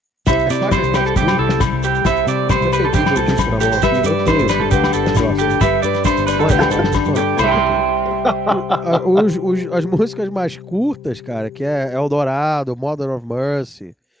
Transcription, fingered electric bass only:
0.27 C2
0.50 C3
0.83 C2
1.16 G2
1.39 C2
1.73 C2
2.05 C2
2.27 C3
2.61 C2
2.94 G2
3.16 C2
3.49 A1
3.82 G1
4.04 G2
4.39 G1
4.72 D2
4.94 G1
5.29 G1
5.61 G1
5.83 G2
6.18 G1
6.50 D2
6.73 G1
7.06 G2
7.39 C2

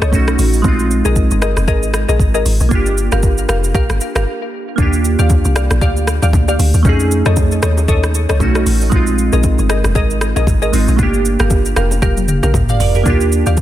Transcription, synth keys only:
Already playing: A3 C#4 D#4 G#4
0.12 A3 C#4 D#4 F#4
0.62 G#3 C4
0.66 D#4 F4
2.69 A#3 D4
2.73 F4 G4
4.76 A#3 D4
4.80 F4 G4
6.83 A3 C#4
6.87 D#4 G#4
8.39 A3 C#4 D#4 F#4
8.89 G#3 C4
8.94 D#4 F4
10.72 G#3 C4 D#4 F4
10.96 A3 D4
11.01 A#3 F4 G4
12.70 D5 F5
12.81 A#4 D5
12.96 G4 A#4
13.03 A#3 D4
13.08 F4 G4

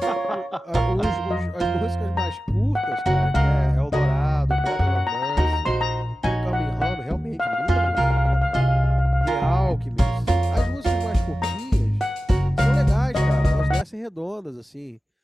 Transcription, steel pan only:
0.02 C#5
0.09 C#5
0.16 C#5
0.25 C#5
1.31 D#5
2.17 A#5
2.75 F#5
2.84 F#5
2.92 F#5
2.98 F#5
3.06 F#5
3.14 F#5
3.23 F#5
3.34 F5
3.93 D#5
4.51 F#5
4.58 F#5
4.64 F#5
4.72 F#5
4.80 F#5
4.88 F#5
4.96 F#5
5.07 A#5
5.15 A#5
5.22 A#5
5.30 A#5
5.38 A#5
5.45 A#5
5.53 A#5
5.65 C6
5.81 A#5
6.24 G#5
6.53 F#5
6.82 F#5
7.40 F5
7.47 F5
7.53 F5
7.61 F5
7.69 F5
7.77 F5
7.84 F5
7.95 F5
8.04 F5
8.11 F5
8.17 F5
8.26 F5
8.33 F5
8.41 F5
8.53 F5
8.61 F5
8.68 F5
8.77 F5
8.84 F5
8.91 F5
8.98 F5
9.05 F5
9.13 F5
9.21 F5
10.58 D#5
11.42 A#5
12.01 F#5
12.58 F5
13.15 D#5
13.22 D#5
13.30 D#5
13.37 D#5
13.44 D#5
13.52 D#5
13.59 D#5
13.71 F#5

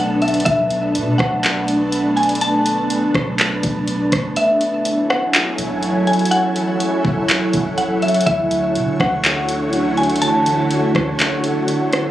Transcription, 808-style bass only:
Already playing: B1
0.46 B1
0.95 B2
1.19 B1
3.14 B1
3.64 B1
4.12 F#1
5.58 F#1
7.05 F#1
7.54 F#1
8.27 D2
8.75 D3
9.00 D2
10.95 D2

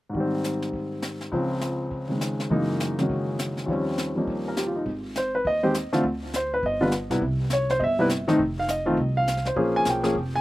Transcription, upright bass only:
4.86 G#1
5.45 D#2
5.93 muted upright bass stroke
6.03 D2
6.63 G1
7.10 B1
7.22 C2
7.80 G1
8.39 F1
8.97 C2
9.56 A#1
9.86 B1
10.15 F1

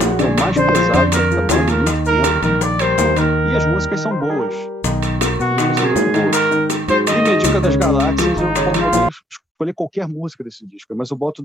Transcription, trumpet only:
0.01 F#4
0.20 G#4
0.58 C5
0.95 C5
1.14 A#4
1.50 G#4
1.69 A#4
2.07 A#4
2.44 A#4
2.62 D5
2.81 C5
3.19 A#4
4.11 C5
4.21 A#4
4.30 G#4
4.39 A#4
5.41 F#4
5.84 G#4
6.33 A#4
6.89 C5
7.08 D#5
8.38 D#4
8.81 F4

